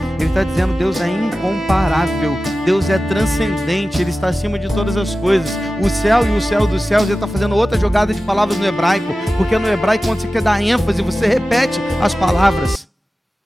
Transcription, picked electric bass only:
Already playing: E1
0.20 E1
1.32 A1
1.69 D2
2.81 E2
3.19 D2
3.94 D2
4.32 E1
4.69 A1
5.83 G1
6.59 A1
7.36 C2
7.74 F1
8.89 G1
9.27 F1
10.03 F1
10.41 F1
10.78 E1
11.90 E1
12.28 E1

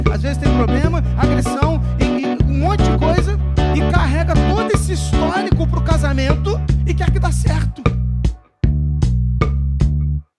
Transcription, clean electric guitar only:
0.45 B3 D4 F#4
0.68 B3 D4 F#4
1.23 B3 D4 F#4
1.45 B3 D4 F#4
2.01 B3 D4 F#4
2.23 B3 D4 F#4
2.79 A3 D4 F#4
3.01 A3 D4 F#4
3.58 A3 D4 F#4
3.80 A3 D4 F#4
4.36 A3 D4 F#4
4.57 A3 D4 F#4
5.13 A3 D4 F#4
5.35 A3 D4 F#4

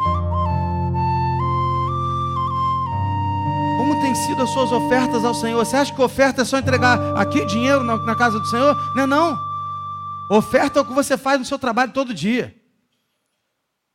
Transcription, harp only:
Already playing: D4 G4
0.05 F2
0.50 C3
0.95 A3
1.42 C4
2.92 G2
3.45 D3
4.01 A#3
4.61 D4
6.61 G2 D3
6.68 A#3 A4
6.74 D5 G5

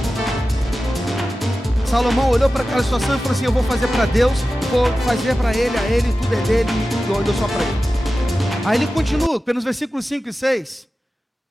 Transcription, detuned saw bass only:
0.04 G1
0.16 G1
0.27 G1
0.50 F1
0.72 A#1
0.95 G2
1.42 G2
1.65 A1
1.76 D2
1.87 A1
2.10 A1
2.33 G1
2.57 A2
2.91 C2
3.02 C2
3.25 G2
3.48 A1
3.60 D2
3.71 A1
3.83 A1
3.94 A1
4.16 G1
4.40 C2
4.62 A2
5.08 A2
5.31 G1
5.42 C2
5.53 G1
5.77 G1
6.00 F1
6.23 G2
6.57 A#1
6.69 A#1
6.91 F2
7.14 G1
7.26 C2
7.37 G1
7.49 G1
7.60 G1
7.83 F1
8.06 A#1
8.29 G2
8.74 G2
8.97 A1
9.09 D2
9.20 A1

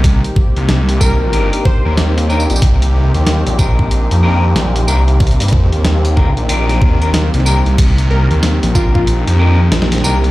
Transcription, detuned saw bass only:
Already playing: C2
0.57 C2
1.86 D#2
2.50 A#1
2.62 C2
3.15 D#2
3.47 A#1
4.11 F2
4.56 A#1
4.88 C2
5.40 G2
5.53 F2
5.73 D#2
6.16 D2
6.37 A#1
6.82 D#2
7.34 C2
7.66 C2
7.78 C2
8.31 D#2
8.63 A#1
9.27 F2
9.72 A#1
10.04 C2

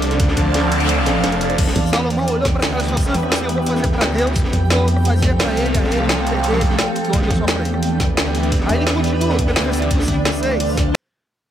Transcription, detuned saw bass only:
Already playing: C2
0.20 D2
0.37 D2
1.24 F1
1.58 E1
2.62 D2
2.97 E1
4.01 D2
4.36 F1
5.40 C2
5.75 F1
5.92 C2
7.13 E1
8.17 D2
8.52 E1
9.56 D2
9.91 D2

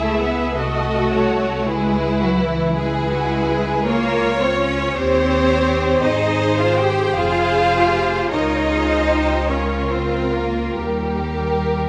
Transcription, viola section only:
Already playing: G#4 E5
0.57 F#4 D#5
1.13 C#5
1.69 E4 B4
2.77 E4 B4
3.87 F4 C#5
4.96 G4 C#5
6.04 G#4 C5
7.15 G#4 C5
7.73 G4
8.30 F4 C#5
8.90 C5
9.49 F4 A#4
10.78 A#4

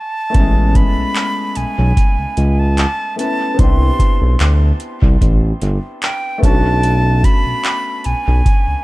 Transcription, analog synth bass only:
0.35 A1
0.98 B1
1.57 B1
1.78 B1
2.19 C#2
2.38 C#2
3.59 C2
4.22 B1
4.41 D2
5.02 C2
5.22 A1
5.62 G1
6.43 B1
7.46 B1
8.06 B1
8.28 B1
8.68 C#2

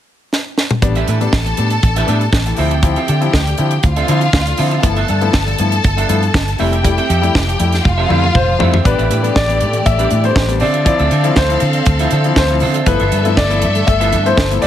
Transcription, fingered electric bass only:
0.83 A1
1.08 A2
1.33 A1
1.58 A2
1.83 A1
2.08 A2
2.33 A1
2.58 D2
3.09 D3
3.34 D2
3.59 D3
3.84 D2
4.09 D3
4.33 D2
4.59 D3
4.84 G1
5.10 G2
5.34 G1
5.59 G2
5.85 G1
6.09 G2
6.35 G1
6.60 F1
7.10 F2
7.35 F1
7.60 F2
7.86 F1
8.10 F2
8.35 F1
8.61 F2
8.86 A1
8.99 A1
9.11 A2
9.36 A1
9.61 A2
9.86 A1
10.11 A2
10.36 A1
10.62 D3
11.00 D2
11.12 D3
11.37 D2
11.62 D3
11.87 D2
12.12 D3
12.37 D2
12.62 D3
12.87 G1
13.01 G1
13.12 G2
13.37 G1
13.63 G2
13.88 G1
14.13 G2
14.38 G1
14.63 F1

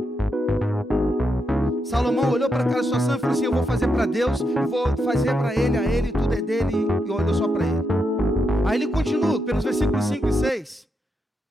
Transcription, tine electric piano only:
0.32 B3 D#4 F#4 B4
0.90 B3 D#4 F#4 G#4
1.49 B3 D#4 E4 G#4
2.07 B3 D#4 E4 B4
2.65 B3 D#4 E4 B4
3.23 B3 D#4 E4 G#4
3.82 B3 D#4 E4 F#4
4.40 B3 D#4 E4 G#4
4.98 B3 D#4 E4 B4
5.57 B3 D#4 E4 G#4
6.15 A3 C#4 E4 G#4
6.73 A3 C#4 E4 G#4
7.31 A3 C#4 E4 G#4
7.89 A3 C#4 E4 A4
8.18 B3 D#4 F#4 G#4
9.06 B3 D#4 F#4 G#4
9.64 B3 D#4 F#4 G#4
10.23 B3 D#4 F#4 G#4

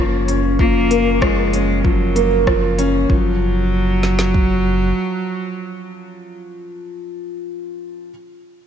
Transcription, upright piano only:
Already playing: F3 A#3 C#4
0.28 C#4
0.60 F3
0.91 A#3
1.22 F3
1.53 C#4
1.84 F3
2.16 A#3
2.47 F3
2.78 C#4
3.10 F3

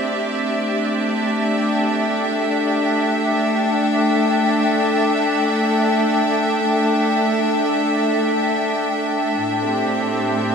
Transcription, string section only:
Already playing: A3 C4 G4 D5 E5
0.00 D4
1.01 A4
1.53 G5
9.39 A2
9.62 C4 G4

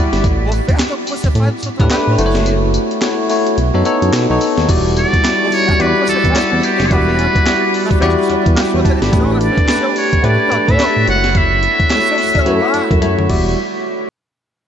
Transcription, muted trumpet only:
4.98 D5
5.54 C#5
5.81 B4
6.09 A4
6.64 G4
6.87 C#5
6.92 B4
9.43 D5
9.98 C#5
10.26 D5
10.70 E5
11.09 F#5
11.37 E5

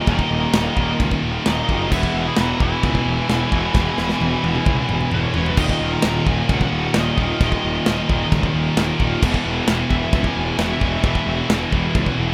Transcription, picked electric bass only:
0.07 D#1
0.31 D#1
0.53 D#1
0.77 D#1
1.00 C#2
1.23 D#1
1.47 D#1
1.69 F#1
1.92 E1
2.14 E1
2.38 E1
2.60 E1
2.84 C#2
3.06 E1
3.29 E1
3.52 E1
3.75 E1
3.98 E1
4.21 E1
4.44 E1
4.67 C#2
4.89 E1
5.12 E1
5.36 E1
5.58 D#1
5.81 D#1
6.05 D#1
6.27 D#1
6.50 C#2
6.73 D#1
6.96 D#1
7.18 D#1
7.40 D#1
7.65 D#1
7.87 D#1
8.10 D#1
8.33 C#2
8.54 D#1
8.77 D#1
9.00 D#1
9.23 E1
9.46 E1
9.68 E1
9.91 E1
10.13 C#2
10.37 E1
10.59 E1
10.82 E1
11.04 E1
11.27 E1
11.50 E1
11.73 E1
11.95 C#2
12.18 E1

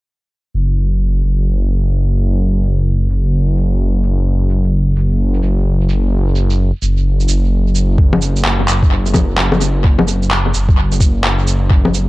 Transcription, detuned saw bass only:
0.54 F#1
1.24 F#1
3.10 F#1
4.96 F#1
5.43 F#1
6.82 F#1
7.28 F#1
7.98 F#1
8.68 F#1
10.54 F#1

